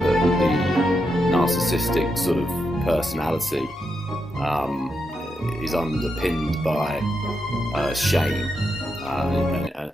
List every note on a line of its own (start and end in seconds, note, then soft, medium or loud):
0.00 0.40 F1 medium
0.00 0.41 F2 medium
0.00 0.35 A4 loud
0.00 0.36 A5 medium
0.22 0.35 C4 medium
0.22 0.35 F4 medium
0.37 0.43 C5 medium
0.37 0.50 C6 medium
0.49 0.95 F#1 medium
0.49 0.95 F#2 medium
0.49 0.77 F#4 loud
0.49 0.77 F#5 medium
0.75 0.89 A#3 medium
0.75 0.89 C#4 medium
0.75 1.04 A#4 medium
0.75 0.85 A#5 medium
1.04 1.51 F1 medium
1.04 1.51 F2 medium
1.04 1.46 A4 loud
1.04 1.45 A5 medium
1.32 1.45 C4 medium
1.32 1.45 F4 medium
1.46 1.61 C5 medium
1.46 1.52 C6 medium
1.59 2.07 A#1 medium
1.59 2.08 A#2 medium
1.59 2.46 A#4 medium
1.59 2.44 A#5 medium
1.88 2.02 C#4 medium
1.88 2.02 F4 medium
2.17 2.64 F1 medium
2.17 2.64 F2 medium
2.17 2.43 C#4 medium
2.44 2.72 F4 medium
2.73 3.16 C#2 soft
2.73 3.16 C#2 medium
2.73 2.99 G#5 medium
2.99 3.20 F3 soft
2.99 3.20 F4 soft
2.99 3.21 F4 soft
2.99 3.21 C#5 soft
2.99 3.26 C#6 medium
3.27 3.70 G#1 soft
3.27 3.70 G#2 soft
3.27 3.68 C6 medium
3.54 3.74 F3 soft
3.54 3.74 F4 soft
3.54 3.75 F4 soft
3.54 3.75 C#5 soft
3.69 3.82 C#6 medium
3.81 4.24 G#1 medium
3.81 4.24 G#2 soft
3.81 4.08 D#6 medium
4.08 4.28 F#3 soft
4.08 4.28 D#4 soft
4.08 4.28 G#4 soft
4.08 4.28 C5 soft
4.08 4.16 C#6 medium
4.34 4.77 C#2 medium
4.34 4.77 C#3 soft
4.34 4.43 C6 medium
4.61 4.82 F3 soft
4.61 4.82 F4 soft
4.61 4.82 G#4 soft
4.61 4.82 C#5 soft
4.61 4.75 A#5 medium
4.76 4.81 G#5 medium
4.89 5.31 D#2 medium
4.89 5.31 D#3 medium
4.89 5.15 A#5 medium
5.15 5.35 A#3 soft
5.15 5.35 D#4 soft
5.15 5.35 F#4 soft
5.15 5.35 F#5 soft
5.15 5.42 D#6 medium
5.42 5.84 A#1 medium
5.42 5.84 A#2 medium
5.42 5.81 C#6 medium
5.68 5.88 A#3 soft
5.68 5.88 D#4 medium
5.68 5.89 F#4 soft
5.68 5.88 F#5 medium
5.82 5.95 D#6 medium
5.95 6.36 A#1 medium
5.95 6.36 A#2 medium
5.95 6.21 F6 medium
6.20 6.40 A#3 medium
6.20 6.40 D4 soft
6.20 6.40 G#4 soft
6.20 6.41 F5 medium
6.20 6.48 D6 medium
6.46 6.89 D#2 medium
6.46 6.74 C#6 medium
6.73 6.93 A#3 medium
6.73 6.93 D#4 soft
6.73 6.93 F#4 medium
6.73 6.93 D#5 medium
6.73 6.87 C6 medium
6.88 7.00 A#5 medium
6.99 7.41 G#1 medium
6.99 7.41 G#2 medium
6.99 7.77 C6 medium
7.25 7.45 G#3 medium
7.25 7.45 F#4 medium
7.25 7.46 G#4 medium
7.25 7.46 D#5 medium
7.51 7.93 A#1 medium
7.51 7.94 A#2 medium
7.77 7.97 F3 medium
7.77 7.97 F4 medium
7.77 7.98 A#4 medium
7.77 7.98 C#5 medium
7.77 8.05 G#6 medium
8.04 8.46 F#1 medium
8.04 8.47 F#2 medium
8.04 8.31 F#6 medium
8.31 8.51 A#3 medium
8.31 8.51 D#4 medium
8.31 8.51 A#4 medium
8.31 8.51 D#5 medium
8.31 8.58 A#6 medium
8.57 9.00 G#1 medium
8.57 9.00 G#2 medium
8.57 8.97 F6 medium
8.84 9.04 C4 medium
8.84 9.04 D#4 medium
8.84 9.04 G#4 medium
8.84 9.05 D#5 medium
8.99 9.12 D#6 medium
9.10 9.62 F1 soft
9.10 9.62 F2 medium
9.10 9.62 C#4 medium
9.10 9.62 F4 medium
9.10 9.62 G#4 medium
9.10 9.62 C#5 medium
9.10 9.38 G#5 medium
9.39 9.66 C#6 medium